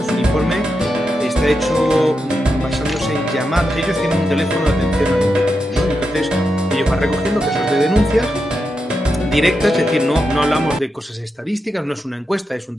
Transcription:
Already playing: nylon-string guitar B2, soprano saxophone A4
0.09 nylon-string guitar F#3 A3 D4 F#4, pandeiro, tamborim, maracas
0.24 nylon-string guitar B2 F#3, soprano saxophone C#5, pandeiro, tamborim, maracas, surdo
0.39 nylon-string guitar A3 D4 F#4, pandeiro, maracas
0.51 pandeiro, tamborim, maracas
0.64 nylon-string guitar F#3, pandeiro, tamborim, maracas
0.79 nylon-string guitar B2 G#3 B3 E4, soprano saxophone D5, pandeiro, maracas, surdo
0.94 nylon-string guitar G#3 B3 E4, pandeiro, tamborim, maracas
1.07 pandeiro, tamborim
1.20 pandeiro, maracas
1.35 nylon-string guitar B2 G#3 B3 E4, soprano saxophone C#5, pandeiro, tamborim, maracas, surdo
1.50 pandeiro, tamborim, maracas
1.62 soprano saxophone C5, pandeiro, tamborim
1.74 nylon-string guitar B2 G3 C4 E4, pandeiro, maracas
1.90 nylon-string guitar C3, pandeiro, tamborim, maracas, surdo
2.05 pandeiro, maracas
2.18 pandeiro
2.29 nylon-string guitar G3 C4 E4, pandeiro, tamborim, maracas
2.46 nylon-string guitar C3 G3, pandeiro, tamborim, maracas, surdo
2.60 nylon-string guitar G3 C4 E4, pandeiro, maracas
2.73 pandeiro, tamborim, maracas, surdo
2.85 nylon-string guitar A#2 G3 D4 E4, pandeiro, tamborim, maracas
3.01 nylon-string guitar A2, soprano saxophone C#5, pandeiro, maracas, surdo
3.15 nylon-string guitar G3 D4 E4, pandeiro, tamborim, maracas
3.28 pandeiro, tamborim
3.40 pandeiro, maracas
3.56 nylon-string guitar E3 G3 D4 E4, soprano saxophone D5, pandeiro, tamborim, maracas, surdo
3.70 pandeiro, tamborim, maracas
3.83 pandeiro, tamborim, maracas
3.95 nylon-string guitar C#3 C#4 E4 A#4, pandeiro, maracas
4.10 nylon-string guitar F#2 F#3, soprano saxophone E5, pandeiro, tamborim, maracas, surdo
4.26 pandeiro, maracas
4.38 pandeiro
4.50 nylon-string guitar C#3 C#4 E4 A#4, pandeiro, tamborim, maracas
4.65 nylon-string guitar F#2 C#3, soprano saxophone C#5, pandeiro, tamborim, maracas, surdo
4.81 nylon-string guitar C#4 E4 A#4, pandeiro, maracas
4.93 soprano saxophone B4, pandeiro, tamborim, maracas, surdo
5.05 nylon-string guitar F#2 D4 F#4 B4, pandeiro, tamborim, maracas
5.21 nylon-string guitar G2 G3, pandeiro, maracas, surdo
5.35 nylon-string guitar D4 F#4 B4, pandeiro, tamborim, maracas
5.47 pandeiro, tamborim, maracas
5.60 pandeiro, maracas
5.76 nylon-string guitar D3 D4 F#4 B4, pandeiro, tamborim, maracas, surdo
5.90 pandeiro, tamborim, maracas
6.02 pandeiro, tamborim, maracas
6.15 nylon-string guitar C#3 C#4 E4 A#4, pandeiro, maracas
6.31 nylon-string guitar F#2 F#3, soprano saxophone C#5, pandeiro, tamborim, maracas, surdo
6.46 pandeiro, maracas
6.58 pandeiro, maracas
6.70 nylon-string guitar C#3 C#4 E4 A#4, pandeiro, tamborim, maracas
6.85 nylon-string guitar F#2 C#3, soprano saxophone E5, pandeiro, tamborim, maracas, surdo
7.00 nylon-string guitar C#4 E4 A#4, pandeiro, maracas
7.13 pandeiro, tamborim, maracas
7.25 nylon-string guitar C#3, pandeiro, tamborim, maracas
7.41 nylon-string guitar C#3 F#3, soprano saxophone F#5, pandeiro, maracas, surdo
7.55 nylon-string guitar C#4 E4 A#4, pandeiro, tamborim, maracas
7.67 pandeiro, tamborim, maracas
7.80 pandeiro, maracas
7.95 nylon-string guitar C#3 C#4 E4 A#4, soprano saxophone E5, pandeiro, tamborim, maracas, surdo
8.10 pandeiro, tamborim, maracas
8.23 soprano saxophone D5, pandeiro, tamborim, maracas
8.34 nylon-string guitar A#2 D4 F#4, pandeiro, maracas
8.50 nylon-string guitar B2 B3, pandeiro, tamborim, maracas, surdo
8.65 pandeiro, maracas
8.77 pandeiro
8.89 nylon-string guitar F#3 D4 F#4 C#5, pandeiro, tamborim, maracas
9.05 nylon-string guitar B2 F#3, pandeiro, tamborim, maracas, surdo
9.20 nylon-string guitar D4 F#4 C#5, pandeiro, maracas
9.32 pandeiro, tamborim, surdo
9.45 nylon-string guitar D3 B3 D4 G4, pandeiro, tamborim, maracas
9.60 nylon-string guitar E3, soprano saxophone E5, pandeiro, maracas, surdo
9.74 nylon-string guitar B3 D4 G4, pandeiro, tamborim, maracas
9.87 pandeiro, tamborim
10.00 pandeiro, maracas
10.15 nylon-string guitar B2 B3 D4 G4, soprano saxophone G5, pandeiro, tamborim, maracas, surdo
10.30 pandeiro, tamborim, maracas
10.42 pandeiro, tamborim, maracas
10.54 nylon-string guitar E3 G3 C#4 G4, pandeiro, maracas
10.70 nylon-string guitar E3, soprano saxophone A5, pandeiro, tamborim, maracas, surdo

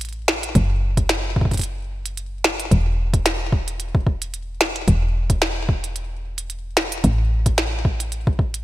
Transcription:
Already playing: fm bass A1
0.01 closed hi-hat
0.05 closed hi-hat
0.09 closed hi-hat
0.13 closed hi-hat
0.28 snare
0.43 closed hi-hat
0.55 fm bass F#1, kick, closed hi-hat
0.97 kick, closed hi-hat
1.09 snare, closed hi-hat
1.36 kick
1.41 kick
1.45 kick
1.51 kick, closed hi-hat
1.54 kick, closed hi-hat
1.57 kick, closed hi-hat
1.59 closed hi-hat
1.61 closed hi-hat
1.64 closed hi-hat
2.06 closed hi-hat
2.17 closed hi-hat
2.44 snare
2.60 closed hi-hat
2.71 fm bass E1, kick, closed hi-hat
3.14 kick, closed hi-hat
3.26 snare, closed hi-hat
3.52 kick
3.68 closed hi-hat
3.80 closed hi-hat
3.95 kick
4.07 kick
4.22 closed hi-hat
4.34 closed hi-hat
4.61 snare
4.76 closed hi-hat
4.88 fm bass E1, kick, closed hi-hat
5.30 kick, closed hi-hat
5.42 snare
5.69 kick
5.84 closed hi-hat
5.96 closed hi-hat
6.38 closed hi-hat
6.50 closed hi-hat
6.77 snare
6.92 closed hi-hat
7.04 fm bass A1, kick, closed hi-hat
7.46 kick, closed hi-hat
7.58 snare, closed hi-hat
7.85 kick
8.00 closed hi-hat
8.12 closed hi-hat
8.27 kick
8.39 kick
8.54 closed hi-hat

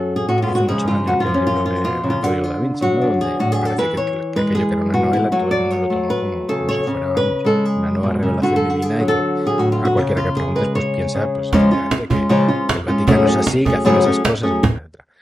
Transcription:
Already playing: nylon-string guitar F#2 F#3 A3 C#4 A4
0.16 nylon-string guitar G#4
0.29 nylon-string guitar A2 F#4
0.42 nylon-string guitar F4
0.48 nylon-string guitar B2
0.55 nylon-string guitar F#4
0.68 nylon-string guitar C#3 F3 G#3 G#4
0.88 nylon-string guitar F4
1.07 nylon-string guitar F#4
1.20 nylon-string guitar F4
1.27 nylon-string guitar F3
1.34 nylon-string guitar C#4
1.47 nylon-string guitar F4
1.56 nylon-string guitar F#4
1.66 nylon-string guitar F4
1.75 nylon-string guitar F#4
1.84 nylon-string guitar B2 F4
2.04 nylon-string guitar C#3
2.10 nylon-string guitar F4
2.23 nylon-string guitar D3 F#4
2.44 nylon-string guitar F4
2.81 nylon-string guitar F#3 F#4
3.01 nylon-string guitar D4
3.21 nylon-string guitar G#4
3.39 nylon-string guitar A2 F#4
3.52 nylon-string guitar G#4
3.65 nylon-string guitar A4
3.78 nylon-string guitar E3 B4
3.97 nylon-string guitar C#5
4.36 nylon-string guitar G#3 B4
4.55 nylon-string guitar G#4
4.94 nylon-string guitar B2 F#4
5.13 nylon-string guitar E4
5.32 nylon-string guitar F#3 A3 F#4
5.51 nylon-string guitar D5
5.71 nylon-string guitar C#5
5.90 nylon-string guitar A3
6.10 nylon-string guitar B4
6.49 nylon-string guitar C#3 A4
6.69 nylon-string guitar C#5
6.87 nylon-string guitar C#3
7.17 nylon-string guitar B4
7.45 nylon-string guitar G#3 A4
7.65 nylon-string guitar G#4
8.03 nylon-string guitar B2
8.23 nylon-string guitar C#3
8.42 nylon-string guitar D3 F#4
8.56 nylon-string guitar A4
8.70 nylon-string guitar F#4
8.82 nylon-string guitar G#4
9.00 nylon-string guitar F#3
9.08 nylon-string guitar A4
9.47 nylon-string guitar G#4
9.58 nylon-string guitar A2 F#4
9.72 nylon-string guitar F4
9.85 nylon-string guitar F#4
9.97 nylon-string guitar C#3 G#4
10.17 nylon-string guitar F4
10.37 nylon-string guitar G#4
10.55 nylon-string guitar G#3 B4
10.75 nylon-string guitar C#5
11.15 nylon-string guitar C#3 G#4
11.52 nylon-string guitar C#3 F3 G#3 C#4 F4, cajon bass, cajon slap
11.71 nylon-string guitar G#3 C#4 F4
11.91 muted nylon-string guitar stroke, cajon slap
12.10 nylon-string guitar G#3 C#4 F4, cajon bass
12.29 nylon-string guitar C#3 F3 G#3 C#4 F4
12.48 nylon-string guitar G#3 C#4 F4
12.69 muted nylon-string guitar stroke, cajon slap
12.88 nylon-string guitar G#3 C#4 F4
13.07 nylon-string guitar F#2 C#3 F#3 A3 C#4 G#4, cajon bass
13.27 nylon-string guitar F#3 A3 C#4 G#4
13.46 muted nylon-string guitar stroke, cajon slap
13.65 nylon-string guitar F#3 A3 C#4 G#4, cajon bass
13.85 nylon-string guitar F#2 C#3 F#3 A3 C#4 G#4, cajon slap
14.05 nylon-string guitar F#3 A3 C#4 G#4
14.24 muted nylon-string guitar stroke, cajon slap
14.43 nylon-string guitar F#3 A3 C#4 G#4, cajon slap
14.63 muted nylon-string guitar stroke, cajon bass, cajon slap

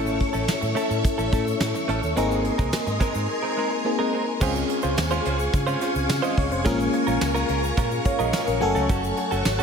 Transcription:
Already playing: fingered electric bass A1, clean electric guitar A3 C#4 E4 A4, fm electric piano A3 C#4 E4 A4, string machine A4 C#5 E5 C#6
0.06 shaker
0.19 muted clean electric guitar stroke, kick, closed hi-hat
0.33 fingered electric bass A1, clean electric guitar A3 C#4 E4 A4, shaker
0.47 muted clean electric guitar stroke, snare, closed hi-hat, shaker
0.61 fingered electric bass A2, muted clean electric guitar stroke, shaker
0.75 clean electric guitar A3 C#4 E4 A4, closed hi-hat, shaker
0.89 fingered electric bass A2, clean electric guitar A3 C#4 E4 A4, shaker
1.03 muted clean electric guitar stroke, kick, closed hi-hat, shaker
1.18 fingered electric bass A1, clean electric guitar A3 C#4 E4 A4, shaker
1.32 fingered electric bass A2, clean electric guitar A3 C#4 E4 A4, fm electric piano A3 C#4 E4 A4, kick, closed hi-hat, shaker
1.46 muted clean electric guitar stroke, shaker
1.60 fingered electric bass A2, muted clean electric guitar stroke, snare, closed hi-hat, shaker
1.75 muted clean electric guitar stroke, shaker
1.88 fingered electric bass A1, clean electric guitar A3 C#4 E4 A4, closed hi-hat
2.02 fingered electric bass D#2, muted clean electric guitar stroke, shaker
2.16 fingered electric bass G#1, clean electric guitar G#3 C4 D#4 A#4, fm electric piano A#3 C4 D#4 G#4, string machine A#4 D#5 G#5 C6, closed hi-hat, shaker
2.31 shaker
2.44 muted clean electric guitar stroke, closed hi-hat
2.58 fingered electric bass C2, clean electric guitar G#3 C4 D#4 A#4, kick, shaker
2.72 muted clean electric guitar stroke, muted fingered electric bass stroke, snare, closed hi-hat, tambourine, shaker
2.87 fingered electric bass G#2, muted clean electric guitar stroke, shaker
3.00 clean electric guitar G#3 C4 D#4 A#4, kick, closed hi-hat, shaker
3.15 fingered electric bass G#2, clean electric guitar G#3 C4 D#4 A#4, shaker
3.29 muted clean electric guitar stroke
3.42 clean electric guitar G#3 C4 D#4 A#4
3.57 clean electric guitar G#3 C4 D#4 A#4
3.71 muted clean electric guitar stroke
3.85 fm electric piano A#3 C4 D#4 G#4, muted clean electric guitar stroke
3.99 clean electric guitar G#3 C4 D#4 A#4
4.13 clean electric guitar G#3 C4 D#4 A#4
4.27 muted clean electric guitar stroke
4.40 fingered electric bass C#2, fm electric piano G#3 C4 C#4 F4 G#4, clean electric guitar G#3 C#4 F4 C5, string machine G#4 F5 G#5 C#6, kick, crash, shaker
4.55 muted clean electric guitar stroke, shaker
4.69 muted clean electric guitar stroke, closed hi-hat
4.82 fingered electric bass C#2, clean electric guitar G#3 C#4 F4 C5, shaker
4.97 fingered electric bass D#2, muted clean electric guitar stroke, snare, closed hi-hat, tambourine, shaker
5.11 clean electric guitar G#3 C#4 F4 C5, shaker
5.25 fingered electric bass C#2, clean electric guitar G#3 C#4 F4 C5, closed hi-hat
5.39 muted clean electric guitar stroke, shaker
5.53 fingered electric bass C#3, muted clean electric guitar stroke, kick, closed hi-hat, shaker
5.67 clean electric guitar G#3 C#4 F4 C5, shaker
5.80 clean electric guitar G#3 C#4 F4 C5, closed hi-hat, shaker
5.95 fingered electric bass C#2, muted clean electric guitar stroke, shaker
6.09 fingered electric bass C#3, fm electric piano F5, muted clean electric guitar stroke, snare, closed hi-hat, tambourine, shaker
6.22 clean electric guitar G#3 C#4 F4 C5, fm electric piano D#5, shaker
6.37 fingered electric bass C#2, fm electric piano C#5, muted clean electric guitar stroke, kick, open hi-hat
6.51 fingered electric bass F1, fm electric piano C5, muted clean electric guitar stroke, shaker
6.64 fingered electric bass A#1, fm electric piano G#3 A#3 C#4 F4 G#4, clean electric guitar G#3 C#4 F4 A#4, string machine A#4, kick, closed hi-hat, shaker
6.79 muted clean electric guitar stroke, shaker
6.93 muted clean electric guitar stroke, closed hi-hat
7.07 fingered electric bass A#1, clean electric guitar G#3 C#4 F4 A#4, shaker
7.21 fingered electric bass C#2, muted clean electric guitar stroke, snare, closed hi-hat, tambourine, shaker
7.34 clean electric guitar G#3 C#4 F4 A#4, shaker
7.49 fingered electric bass C#2, clean electric guitar G#3 C#4 F4 A#4, closed hi-hat
7.63 muted clean electric guitar stroke, shaker
7.77 fingered electric bass A#2, clean electric guitar G#3 C#4 F4 A#4, kick, closed hi-hat, shaker
7.91 muted clean electric guitar stroke, shaker
8.05 fm electric piano C#5 F5, muted clean electric guitar stroke, kick, closed hi-hat, shaker
8.19 fingered electric bass A#1, clean electric guitar G#3 C#4 F4 A#4, fm electric piano D#5, shaker
8.33 clean electric guitar G#3 C#4 F4 A#4, fm electric piano C#5 F5, snare, closed hi-hat, tambourine, shaker
8.47 fingered electric bass A#1, fm electric piano A#4, muted clean electric guitar stroke, shaker
8.60 fingered electric bass F#1, fm electric piano F#3 A3 C#4 F#4 A4 G#5, string machine A4 C#5 F#5, muted clean electric guitar stroke, open hi-hat
8.75 fingered electric bass C#2, clean electric guitar A3 C#4 F#4 A4, shaker
8.89 fingered electric bass F#1, clean electric guitar A3 C#4 F#4 A4, kick, closed hi-hat, shaker
9.03 muted clean electric guitar stroke, shaker
9.17 muted clean electric guitar stroke, closed hi-hat
9.31 fingered electric bass F#1, clean electric guitar A3 C#4 F#4 A4, shaker
9.45 fingered electric bass G#1, snare, closed hi-hat, tambourine, shaker
9.59 clean electric guitar A4

